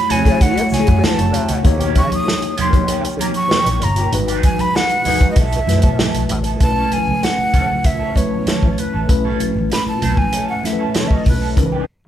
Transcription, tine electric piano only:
0.00 0.08 A3 medium
0.00 0.10 E4 medium
0.00 0.11 F#4 medium
0.00 0.12 C#5 medium
0.08 0.19 A3 medium
0.08 0.20 E4 medium
0.08 0.20 F#4 medium
0.08 0.21 C#5 medium
0.23 0.54 A3 medium
0.23 0.55 E4 medium
0.23 0.55 F#4 medium
0.23 0.56 C#5 medium
0.70 1.30 A3 medium
0.70 1.30 E4 medium
0.70 1.31 F#4 medium
0.70 1.32 C#5 medium
1.63 2.33 A#3 loud
1.63 2.33 D#4 loud
1.63 2.34 G4 loud
1.63 2.34 C#5 loud
2.71 3.51 A#3 medium
2.71 3.51 D#4 medium
2.71 3.52 G4 medium
2.71 3.53 C#5 medium
4.12 4.71 G#3 medium
4.12 4.72 D#4 medium
4.12 4.72 F#4 medium
4.12 4.73 B4 loud
5.05 5.15 G#3 medium
5.05 5.16 D#4 medium
5.05 5.16 F#4 medium
5.05 5.17 B4 medium
5.20 5.36 G#3 medium
5.20 5.37 D#4 medium
5.20 5.37 F#4 medium
5.20 5.38 B4 medium
5.66 6.26 A3 medium
5.66 6.26 E4 medium
5.66 6.27 F#4 medium
5.66 6.28 B4 medium
6.60 7.39 A3 medium
6.60 7.39 C#4 medium
6.60 7.40 E4 medium
6.60 7.40 B4 medium
8.15 8.74 A3 medium
8.15 8.75 C#4 medium
8.15 8.75 E4 medium
8.15 8.76 B4 medium
9.08 9.87 A3 medium
9.08 9.87 C#4 medium
9.08 9.88 E4 medium
9.08 9.88 B4 medium
10.63 11.22 A3 medium
10.63 11.23 C#4 medium
10.63 11.24 E4 medium
10.63 10.72 A4 medium
10.73 11.27 B4 medium
11.56 11.87 E3 medium
11.56 11.87 C#4 medium
11.56 11.87 D#4 medium
11.56 11.65 A#4 medium
11.66 11.87 B4 loud

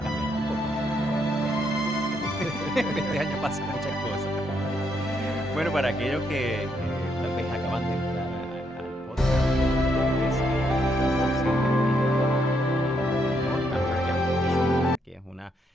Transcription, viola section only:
0.00 2.19 F3 medium
0.00 4.45 D4 medium
2.23 6.75 G3 medium
4.49 6.75 D4 medium
6.79 8.97 C4 medium
6.79 8.93 F4 medium
9.17 9.53 G3 medium
9.17 9.90 E4 medium
9.57 11.41 C4 medium
9.94 10.69 A4 medium
10.69 11.07 G4 medium
11.07 11.45 F3 medium
11.45 12.19 A3 medium
11.45 11.82 E4 medium
11.83 12.94 E4 medium
12.21 12.59 G3 medium
12.59 12.96 E3 medium
12.96 13.34 G3 medium
12.96 13.71 G4 medium
13.34 13.71 C4 medium
13.72 14.45 C4 medium
13.72 14.95 G4 medium
14.47 14.95 B3 medium

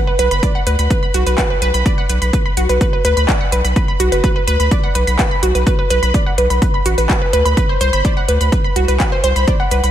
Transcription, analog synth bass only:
0.19 0.29 B1 medium
0.31 0.40 F#1 medium
0.67 0.76 D2 loud
0.79 0.88 D2 medium
1.14 1.24 B1 medium
1.26 1.35 B1 medium
1.62 1.71 B1 medium
1.74 1.83 B1 medium
2.09 2.19 B1 loud
2.22 2.31 B1 medium
2.57 2.67 B1 medium
2.69 2.78 B1 medium
3.05 3.14 D2 medium
3.17 3.26 D2 medium
3.52 3.62 B1 medium
3.65 3.74 B1 medium
4.00 4.09 B1 loud
4.12 4.21 F#1 medium
4.47 4.57 D2 medium
4.60 4.69 D2 medium
4.95 5.05 B1 medium
5.07 5.16 B1 medium
5.43 5.52 B1 medium
5.55 5.64 B1 medium
5.90 6.00 B1 medium
6.03 6.12 B1 medium
6.38 6.48 B1 medium
6.50 6.59 B1 medium
6.86 6.95 A1 medium
6.98 7.07 A1 medium
7.33 7.43 D2 medium
7.45 7.55 D2 medium
7.81 7.90 C2 loud
7.93 8.02 G1 medium
8.28 8.38 D2 loud
8.41 8.50 D2 medium
8.76 8.86 C2 medium
8.88 8.97 C2 medium
9.24 9.33 C2 medium
9.36 9.45 C2 medium
9.71 9.81 C2 medium
9.84 9.90 C2 medium

